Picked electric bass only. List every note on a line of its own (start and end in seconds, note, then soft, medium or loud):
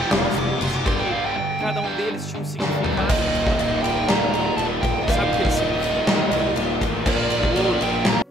0.12 0.27 F1 medium
0.36 0.51 F1 medium
0.61 0.76 F#1 medium
0.86 1.01 G1 medium
3.09 3.51 D#1 medium
3.59 3.80 D#1 medium
3.84 4.05 D#1 medium
4.08 4.50 D#1 medium
4.57 4.78 D#1 medium
4.83 5.03 A#1 medium
5.08 5.29 D#1 medium
5.32 5.53 D#1 medium
5.58 5.99 D#1 medium
6.07 6.28 D#2 medium
6.32 6.52 C2 medium
6.57 6.78 D#1 medium
6.81 7.02 A1 medium
7.06 7.47 A#1 loud
7.56 7.77 A#1 medium
7.81 8.02 A#1 medium
8.06 8.22 A#1 medium